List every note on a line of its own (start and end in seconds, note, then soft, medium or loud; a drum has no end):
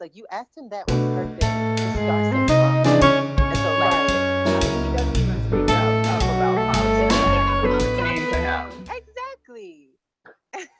0.88 1.22 B2 medium
0.88 1.21 A3 medium
0.88 1.21 D4 soft
0.88 1.22 F#4 soft
0.88 1.22 B4 medium
0.88 kick soft
0.88 ride medium
1.24 muted upright bass stroke soft
1.41 1.94 A2 medium
1.41 1.96 A3 medium
1.41 1.98 A4 medium
1.41 kick soft
1.41 hi-hat pedal soft
1.41 ride medium
1.77 ride medium
1.94 2.47 G#2 medium
1.94 2.33 G#3 medium
1.94 2.34 G#4 medium
1.94 kick soft
2.31 2.48 C4 medium
2.31 2.49 C5 medium
2.48 3.00 C3 medium
2.48 2.83 D#4 medium
2.48 2.83 D#5 medium
2.48 kick soft
2.48 hi-hat pedal soft
2.48 ride medium
2.84 3.00 E3 medium
2.84 3.00 C#4 medium
2.84 3.01 D4 medium
2.84 3.00 D#4 medium
2.84 3.00 G#4 medium
2.84 3.01 D5 medium
2.84 snare soft
2.84 ride soft
3.01 3.54 C#3 medium
3.01 3.19 C#4 medium
3.01 3.18 C#5 medium
3.01 kick soft
3.01 ride medium
3.38 4.95 C#4 medium
3.38 4.94 C#5 loud
3.38 kick medium
3.54 3.89 G#2 medium
3.54 kick soft
3.54 hi-hat pedal soft
3.54 ride medium
3.91 muted upright bass stroke soft
3.91 ride soft
4.08 4.60 F#2 medium
4.08 kick soft
4.08 ride medium
4.45 5.12 F#3 medium
4.45 5.12 C#4 medium
4.45 5.12 E4 medium
4.45 5.12 A#4 medium
4.45 snare soft
4.61 5.13 C#2 medium
4.61 kick soft
4.61 hi-hat pedal medium
4.61 ride medium
4.98 ride soft
5.15 5.32 B1 medium
5.15 kick soft
5.15 ride medium
5.32 5.49 A1 medium
5.50 5.67 F#1 medium
5.50 5.67 F#3 medium
5.50 5.67 B3 medium
5.50 5.67 D4 medium
5.50 5.67 A4 medium
5.68 6.19 A1 medium
5.68 6.22 A3 medium
5.68 6.23 A4 medium
5.68 kick soft
5.68 hi-hat pedal soft
5.68 ride medium
6.04 snare soft
6.04 ride soft
6.20 6.72 B1 medium
6.20 6.59 F#3 medium
6.20 6.58 F#4 medium
6.20 kick soft
6.20 ride medium
6.57 7.12 A3 medium
6.57 7.12 A4 medium
6.73 7.25 G1 medium
6.73 kick soft
6.73 hi-hat pedal soft
6.73 ride medium
7.10 7.66 C#4 medium
7.10 7.67 C#5 loud
7.10 snare medium
7.10 ride medium
7.26 7.78 F#1 medium
7.63 7.79 F#3 medium
7.63 7.79 B3 medium
7.63 9.24 B3 medium
7.63 7.79 D4 medium
7.63 7.79 A4 medium
7.63 9.24 B4 loud
7.79 8.14 A1 medium
7.79 kick soft
7.79 hi-hat pedal soft
7.79 ride medium
8.16 muted upright bass stroke soft
8.16 snare soft
8.16 ride soft
8.33 8.85 D2 medium
8.33 kick soft
8.33 ride medium
8.69 snare soft
8.86 9.39 C#2 medium
8.86 kick soft
8.86 hi-hat pedal medium
8.86 ride medium
9.22 9.41 F#3 medium
9.22 9.41 B3 medium
9.22 9.41 D4 medium
9.22 9.41 A4 medium
9.22 snare soft